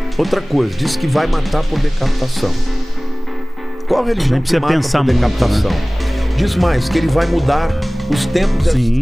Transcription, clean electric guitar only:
0.85 0.99 C4 medium
0.85 0.99 D4 medium
0.85 0.99 F#4 medium
0.85 0.99 A4 medium
1.15 1.43 C4 medium
1.15 1.43 D4 medium
1.15 1.43 F#4 medium
1.15 1.43 A4 medium
2.05 2.20 C4 medium
2.05 2.20 D4 medium
2.05 2.20 F#4 medium
2.05 2.20 A4 loud
2.36 2.65 C4 medium
2.36 2.65 D4 medium
2.36 2.65 F#4 medium
2.36 2.65 A4 medium
2.66 2.81 C4 medium
2.66 2.81 D4 medium
2.66 2.81 F#4 medium
2.66 2.81 A4 loud
2.96 3.25 C4 medium
2.96 3.25 D4 medium
2.96 3.25 F#4 medium
2.96 3.25 A4 loud
3.27 3.42 C4 loud
3.27 3.42 D4 medium
3.27 3.42 F#4 medium
3.27 3.42 A4 loud
3.57 3.86 C4 medium
3.57 3.86 D4 medium
3.57 3.86 F#4 medium
3.57 3.86 A4 medium
3.87 4.02 C4 loud
3.87 4.02 D4 medium
3.87 4.02 F#4 medium
3.87 4.02 A4 loud
4.17 4.33 C4 loud
4.17 4.33 D4 medium
4.17 4.33 F#4 medium
4.17 4.33 A4 loud
4.48 4.63 C4 loud
4.48 4.63 D4 medium
4.48 4.63 F#4 medium
4.48 4.63 A4 loud
4.79 4.93 C4 loud
4.79 4.93 D4 medium
4.79 4.93 F#4 loud
4.79 4.93 A4 loud
5.09 5.65 C4 loud
5.09 5.65 E4 medium
5.09 5.65 G4 medium
5.09 5.65 A4 loud
5.69 5.84 C4 medium
5.69 5.84 E4 medium
5.69 5.84 G4 medium
5.69 5.84 A4 loud
5.99 6.57 C4 medium
5.99 6.57 E4 medium
5.99 6.57 G4 medium
5.99 6.57 A4 medium
6.60 6.75 C4 medium
6.60 6.75 E4 medium
6.60 6.75 G4 medium
6.60 6.75 A4 loud
6.78 6.89 C4 medium
6.78 6.89 E4 medium
6.78 6.89 G4 medium
6.78 6.89 C5 medium
7.21 7.36 C4 medium
7.21 7.36 E4 medium
7.21 7.36 G4 medium
7.21 7.36 A4 medium
8.12 8.27 C4 medium
8.12 8.27 E4 medium
8.12 8.27 G4 medium
8.12 8.27 A4 loud
8.42 8.77 C4 medium
8.42 8.77 E4 medium
8.42 8.77 G4 medium
8.42 8.77 A4 loud

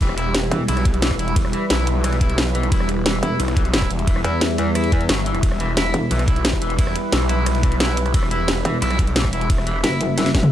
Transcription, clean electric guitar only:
0.01 0.12 E3 medium
0.18 0.34 E4 medium
0.52 0.63 E3 medium
0.68 0.85 E4 medium
1.02 1.14 E3 medium
1.19 1.35 E4 medium
1.53 1.65 E3 medium
1.70 1.86 E4 medium
2.04 2.15 E3 medium
2.21 2.37 E4 medium
2.55 2.66 E3 medium
2.72 2.88 E4 medium
3.06 3.17 E3 medium
3.23 3.39 E4 medium
3.57 3.68 E3 medium
3.74 3.90 E4 medium
4.07 4.19 E3 medium
4.24 4.41 E4 medium
4.58 4.70 E3 medium
4.75 4.91 E4 medium
4.92 5.04 E3 medium
5.09 5.21 F#3 medium
5.26 5.37 E3 medium
5.60 5.71 E3 medium
5.77 5.93 E4 medium
6.11 6.22 E3 medium
6.28 6.44 E4 medium
6.62 6.73 E3 medium
6.79 6.95 E4 medium
7.13 7.24 E3 medium
7.29 7.46 E4 medium
7.63 7.75 E3 medium
7.80 7.96 E4 medium
8.14 8.26 E3 medium
8.31 8.47 E4 medium
8.65 8.76 E3 medium
8.82 8.98 E4 medium
9.16 9.27 E3 medium
9.33 9.49 E4 medium
9.67 9.78 E3 medium
9.84 10.00 E4 medium
10.18 10.29 E3 medium

